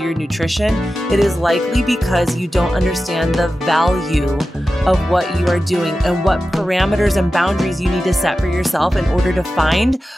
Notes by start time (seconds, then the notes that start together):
0.16 high tom
0.30 mid tom
0.43 mid tom
0.56 floor tom
0.68 B1 B3 D4 A4 C#5, kick, closed hi-hat
0.83 closed hi-hat
0.95 B3 D4 A4 C#5, closed hi-hat
1.10 B1, closed hi-hat
1.22 D2, snare, clap
1.36 closed hi-hat
1.48 B3 D4 A4 B4, open hi-hat
1.62 closed hi-hat
1.75 kick, closed hi-hat
1.89 closed hi-hat
2.01 B1, kick, closed hi-hat
2.15 closed hi-hat
2.28 B2, snare, clap
2.42 closed hi-hat
2.54 B1 B3 D4 A4 B4, kick, closed hi-hat
2.69 A1, closed hi-hat
2.81 B1 B3 D4 A4 B4, kick, closed hi-hat
3.08 B3 D4 A4 B4, closed hi-hat
3.22 B1, closed hi-hat
3.34 A1, snare, clap
3.48 closed hi-hat
3.61 B3 D4 A4 D5, open hi-hat
3.75 closed hi-hat
3.87 kick, closed hi-hat
4.13 B1, kick, closed hi-hat
4.28 closed hi-hat
4.41 snare, clap
4.54 D2, closed hi-hat
4.67 C#2 B3 D4 A4 C#5, kick, closed hi-hat
4.81 D2, kick, closed hi-hat
4.93 E2 G3 E4 F#4 D5, kick, closed hi-hat
5.20 G3 E4 F#4 D5, closed hi-hat
5.34 E2, closed hi-hat
5.46 F#2, snare, clap
5.61 closed hi-hat
5.73 G3 E4 F#4 E5, open hi-hat
5.88 closed hi-hat
6.00 kick, closed hi-hat
6.15 closed hi-hat
6.27 E2, kick, closed hi-hat
6.41 closed hi-hat
6.53 E3, snare, clap
6.79 D2 C4 E4 F4 D5, kick, closed hi-hat
6.93 C2, closed hi-hat
7.06 D2, kick, closed hi-hat
7.32 C4 E4 F4 D5, closed hi-hat
7.46 D2, closed hi-hat
7.59 C2, snare, clap
7.85 C4 E4 F4 C#5, kick, closed hi-hat
7.92 D5
8.00 closed hi-hat
8.12 kick, closed hi-hat
8.38 D2, kick, closed hi-hat
8.53 closed hi-hat
8.66 snare, clap
8.79 E2
8.91 G1 C4 E4 F4 D5, kick, open hi-hat
9.06 A1, kick, closed hi-hat
9.18 B1 B3 D4 A4 C#5, kick, closed hi-hat
9.44 B3 D4 A4 B4, closed hi-hat
9.59 B1, closed hi-hat
9.72 D2, snare, clap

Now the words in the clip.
your nutrition, it is likely because you don't understand the value of what you are doing and what parameters and boundaries you need to set for yourself in order to find